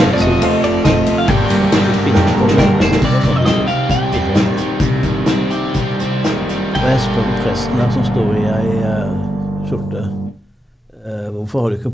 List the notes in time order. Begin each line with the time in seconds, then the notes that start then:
Already playing: F2 C3 F3 A3 C4 F4 F5
0.00 F1 F3 C4 F4 A4 C5 F5
0.14 D5
0.20 F1 D#5, ride
0.41 D#2 F3 C4 F4 A4 C5 F5, ride
0.63 F1 C4 F4 A4 D5, ride
0.84 F1 F3 C4 F4 A4 C5 D#5 F5, kick, snare, ride
1.06 D#2 C4 F4 A4, ride
1.18 F5
1.28 G1 G2 D3 G3 A#3 D4 G4 A#4 D5 G5, kick, ride
1.50 G1 G3 A#3 D4 G4, ride
1.70 G1 G2 D3 G3 A#3 D4 G4 A#4 D5 G5, snare, ride
1.94 G1, ride
2.13 F2 G3 A#3 D4 G4 A#4 D5 G5, snare
2.26 snare
2.34 G1 D4 G4 A#5
2.39 G3 A#3 A5
2.48 snare
2.56 G1 G2 D3 G3 A#3 D4 G4 A#4 D5 G5, kick, snare
2.80 F1 G3 A#3 D4 G4 C5 D5, snare
2.92 snare
3.02 C2 C3 G3 C4 D#4 G4 D5, kick, crash
3.23 C2 D#3 D#4 G4 D5, kick, closed hi-hat
3.27 C4
3.36 D#5
3.46 C2 C3 G3 C4 D#4 G4 D#5, snare, closed hi-hat
3.67 C2 C4 D#4 G4 F5, closed hi-hat
3.89 C2 G3 C4 D#4 G4 G5, kick, closed hi-hat
4.11 D#2 C4, closed hi-hat
4.34 A#2 C3 D#3 G3 C4 D#4 G4, snare, closed hi-hat
4.57 A#1 G3 C4 D#4 G4, closed hi-hat
4.80 C2 C3 G3 C4 D#4 G4, kick, closed hi-hat
5.03 G1 D#3 C4 D#4 G4, kick, closed hi-hat
5.26 C2 C3 G3 C4 D#4 G4, snare, closed hi-hat
5.40 F5
5.50 C4 D#4 G4, closed hi-hat
5.74 C2 G3 C4 D#4 G4, kick, closed hi-hat
5.99 C2 C4, closed hi-hat
6.23 F#1 C3 D#3 G3 C4 D#4 G4, snare, closed hi-hat
6.49 G3 C4 D#4 G4, closed hi-hat
6.71 G2 D3 G5, ride
6.75 G1 G3 A#3 D4 G4, kick
6.81 A#3 D4
6.85 A4
7.79 cross-stick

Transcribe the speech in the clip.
ene siden og 40 kvinner på den andre siden. Det var sånn de gjorde det. Kvinner og menn. Og jeg spør presten der som står i ei uh, skjorte uh, Hvorfor har du ikke